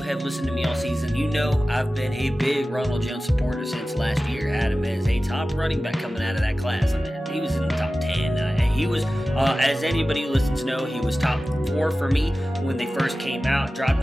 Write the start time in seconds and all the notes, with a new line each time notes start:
Already playing: D#3 F#3 C#4 F4 C#5
0.00 closed hi-hat
0.20 closed hi-hat
0.43 D#2 D#3 F#3 C#4 F4, closed hi-hat
0.64 snare, closed hi-hat
0.88 D#2, closed hi-hat
1.08 G#1 B2 G#3 A#3 F#4, closed hi-hat
1.32 closed hi-hat
1.52 G#4, kick, closed hi-hat
1.75 B2 G#3 A#3 F#4, closed hi-hat
1.97 G#4, closed hi-hat
2.20 F#1, closed hi-hat
2.40 B2 G#3 A#3 G#4, snare, closed hi-hat
2.64 closed hi-hat
2.84 G#1 B2 G#3 A#3 F#4, closed hi-hat
3.08 closed hi-hat
3.28 C#2 D#3 B3 C#4 F#4 B4, kick, closed hi-hat
3.53 closed hi-hat
3.73 snare, closed hi-hat
3.96 C#2 D#3 B3 C#4 F#4, closed hi-hat
4.17 G#4, snare, closed hi-hat
4.41 C#2, closed hi-hat
4.61 F#2 F#3 A#3 F4 G#4, kick, closed hi-hat
4.85 closed hi-hat
5.05 A#4, kick, closed hi-hat
5.28 F#3 A#3 F4 G#4, closed hi-hat
5.49 F#1, closed hi-hat
5.73 A#2, closed hi-hat
5.93 F#3 A#3 F4 A#4, snare, closed hi-hat
6.17 F#2, closed hi-hat
6.37 F#3 A#3 F4 G#4, kick, closed hi-hat
6.61 closed hi-hat
6.81 D#2 D#3 F#3 C#4 D#4 F4 F#4 C#5 F5, kick, closed hi-hat
7.05 closed hi-hat
7.26 D#4 F4 F#4 A#4, closed hi-hat
7.49 D#2 D#3 F#3 C#4 F5, closed hi-hat
7.70 D#5, snare, closed hi-hat
7.94 D#2, closed hi-hat
8.14 G#1 B2 F#3 G#3 A#3, closed hi-hat
8.38 closed hi-hat
8.58 B2 G#3 B3 F#4 G#4 A#4, kick, closed hi-hat
8.81 B2 G#3 F#4 A#4, closed hi-hat
9.02 C#5, closed hi-hat
9.25 F#1 B2 G#3 A#3 B3 F#4 G#4 A#4, closed hi-hat
9.46 B2 G#3 G#4 A#4, snare, closed hi-hat
9.70 closed hi-hat
9.91 G#1, closed hi-hat
10.14 closed hi-hat
10.34 C#2 C#3 D#3 F#3 B3 C#4 D#4 F#4 B4, kick, closed hi-hat
10.58 closed hi-hat
10.79 C#4 D#4 F#4 B4, closed hi-hat
11.02 C#2 D#3 B3 C#4 F#4, closed hi-hat
11.23 B4, snare, closed hi-hat
11.47 C#2, closed hi-hat
11.67 F#2 F#3 G#4 F5, closed hi-hat
11.91 closed hi-hat
12.11 G#3 A#3 F4 F#4 G#4 A#4, kick, closed hi-hat
12.35 F#3 A#3 G#4 F5, closed hi-hat
12.55 closed hi-hat
12.79 F#3 A#3 F4 F#4 G#4 C#5, closed hi-hat
12.99 F#3 A#3 A#4 F5, snare, closed hi-hat
13.23 closed hi-hat
13.44 C#2, closed hi-hat
13.67 closed hi-hat
13.87 D#2 D#3 F#3 C#4 D#4 F4 F#4 C#5 F5, kick, closed hi-hat